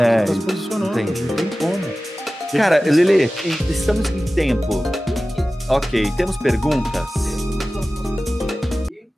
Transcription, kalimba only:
X:1
M:4/4
L:1/16
Q:"Swing 16ths" 1/4=135
K:Bbm
V:1 name="Kalimba"
z8 z B B c B2 z2 | z3 =g g f3 e z6 z | z8 z e e f e2 z2 | z6 a a z2 a b b b z2 |
z8 z B B c B2 z2 |]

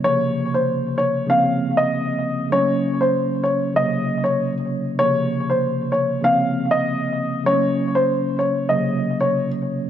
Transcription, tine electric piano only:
X:1
M:4/4
L:1/8
Q:"Swing 16ths" 1/4=97
K:Bbm
V:1 name="Tine electric piano" clef=bass
[C,D,F,B,]3 z [D,F,B,C]3 z | [D,G,=A,B,D]3 z [C,D,G,B,]3 z | [C,D,F,B,]3 z [D,F,B,C]3 z | [D,G,=A,B,D]3 z [C,D,G,B,]3 z |]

